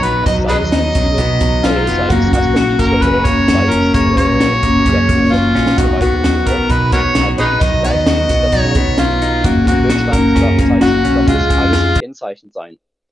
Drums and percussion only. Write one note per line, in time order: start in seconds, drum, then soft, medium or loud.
0.03 closed hi-hat medium
0.26 kick loud
0.26 closed hi-hat medium
0.49 closed hi-hat medium
0.72 snare loud
0.72 closed hi-hat medium
0.95 kick medium
0.95 closed hi-hat medium
1.18 kick medium
1.18 closed hi-hat medium
1.40 kick medium
1.40 snare soft
1.40 closed hi-hat medium
1.64 snare medium
1.64 closed hi-hat medium
1.87 closed hi-hat medium
2.10 kick loud
2.10 closed hi-hat medium
2.33 kick medium
2.33 closed hi-hat medium
2.56 snare medium
2.56 closed hi-hat medium
2.79 kick medium
2.79 closed hi-hat medium
3.02 kick medium
3.02 closed hi-hat medium
3.25 kick medium
3.25 snare soft
3.25 closed hi-hat medium
3.48 snare loud
3.48 closed hi-hat medium
3.71 closed hi-hat medium
3.94 kick loud
3.94 closed hi-hat medium
4.17 kick medium
4.17 closed hi-hat medium
4.40 snare loud
4.40 closed hi-hat medium
4.63 kick medium
4.63 closed hi-hat medium
4.86 kick medium
4.86 closed hi-hat medium
5.09 kick medium
5.09 closed hi-hat medium
5.32 snare soft
5.55 snare medium
5.67 snare medium
5.78 kick loud
5.78 closed hi-hat medium
6.01 kick medium
6.01 closed hi-hat medium
6.24 snare loud
6.24 closed hi-hat medium
6.47 kick medium
6.47 closed hi-hat medium
6.70 kick medium
6.70 closed hi-hat medium
6.92 kick medium
6.92 closed hi-hat medium
7.15 snare medium
7.15 closed hi-hat medium
7.38 closed hi-hat medium
7.61 kick loud
7.61 closed hi-hat medium
7.84 closed hi-hat medium
8.06 snare loud
8.06 closed hi-hat medium
8.29 kick medium
8.29 closed hi-hat medium
8.52 kick medium
8.52 closed hi-hat medium
8.75 kick loud
8.75 closed hi-hat medium
8.98 snare loud
8.98 closed hi-hat medium
9.22 closed hi-hat medium
9.44 kick loud
9.44 closed hi-hat medium
9.67 kick medium
9.67 closed hi-hat medium
9.90 snare loud
9.90 closed hi-hat medium
10.13 kick medium
10.13 closed hi-hat medium
10.36 kick medium
10.36 closed hi-hat medium
10.59 kick medium
10.59 snare soft
10.59 closed hi-hat medium
10.81 snare medium
10.81 closed hi-hat medium
11.05 closed hi-hat medium
11.28 kick loud
11.28 closed hi-hat medium
11.50 kick medium
11.50 closed hi-hat medium
11.73 snare loud
11.73 closed hi-hat medium
11.95 kick medium
11.95 closed hi-hat medium